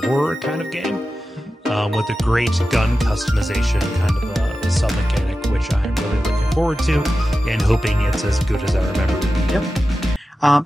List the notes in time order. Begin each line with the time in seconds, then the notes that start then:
0.03 C4 D#4 G4 A#4 C5 A#6
0.43 C4 D#4 G4 A#4 C5
0.84 C4 D#4 G4 A#4 D#5
1.65 C4 D#4 G4 A#4 D#5
1.93 A#5
2.19 A#1 A#3 D4 F4 A4 A#4 D5 A5, kick, closed hi-hat
2.33 muted clean electric guitar stroke
2.47 F2 A3 D6, closed hi-hat
2.60 D4 F4 A4 A#4 D5
2.74 A#1 D6, snare, clap, closed hi-hat
3.01 A#3 D4 F4 A4 A#4 D5 D#6, kick, closed hi-hat
3.21 G6
3.28 A#1 F6, muted clean electric guitar stroke, kick, closed hi-hat
3.41 C4
3.55 A#1 A#3, closed hi-hat
3.82 A3 D4 F4 A4 A#4 D5 F6, snare, clap, closed hi-hat
3.95 F2, muted clean electric guitar stroke
4.09 D6, kick, closed hi-hat
4.22 A3
4.35 A#1 A#3 D4 F4 A4 A#4 C5 A6, kick, closed hi-hat
4.50 muted clean electric guitar stroke
4.63 F2 A3, closed hi-hat
4.76 D4 F4 A4 A#4 D5, kick
4.90 A#1, snare, clap, closed hi-hat
5.16 C4 D4 F4 A4 A#4 D5, kick, closed hi-hat
5.44 A#1 A#3, closed hi-hat
5.71 A#1, muted clean electric guitar stroke, kick, closed hi-hat
5.85 A#3
5.98 D4 F4 A4 A#4 D5, muted clean electric guitar stroke, snare, clap, closed hi-hat
6.11 A#1 A3
6.25 A1 A3 D#4 F4 A4 C5 D#5 A5 C6, closed hi-hat
6.52 F4, kick, closed hi-hat
6.65 muted clean electric guitar stroke
6.79 C2 C4 D6, closed hi-hat
6.92 D#4 F4 A4 C5 D#5
7.06 A1 D6, snare, clap, closed hi-hat
7.19 D#6
7.33 D#4 F4 A4 C5 D#5 D6, kick, closed hi-hat
7.60 A1 D#6, muted clean electric guitar stroke, kick, closed hi-hat
7.73 F4
7.87 A1 D#4, closed hi-hat
8.14 C4 D#4 F4 A4 C5 D#5, snare, clap, closed hi-hat
8.28 C2, muted clean electric guitar stroke
8.41 kick, closed hi-hat
8.55 C4
8.68 A1 D#4 F4 A4 C5 D#5, kick, snare, closed hi-hat
8.81 muted clean electric guitar stroke, snare
8.95 C2 D#4, snare, closed hi-hat
9.08 D#4 F4 A4 C5 D#5, snare
9.22 A1, snare, closed hi-hat
9.36 snare
9.49 C4 D#4 F4 A4 C5 D#5, snare, closed hi-hat
9.63 snare
9.76 A1 C4, kick, snare, closed hi-hat
9.90 snare
10.03 A1, muted clean electric guitar stroke, snare, closed hi-hat